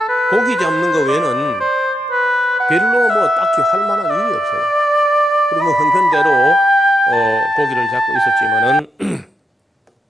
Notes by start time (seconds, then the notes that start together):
0.08 B4
0.58 C5
1.08 D5
1.60 C5
2.11 B4
2.60 F#5
3.10 E5
4.04 E5
4.10 D5
5.61 B5
6.14 G5
7.13 A5
8.15 G5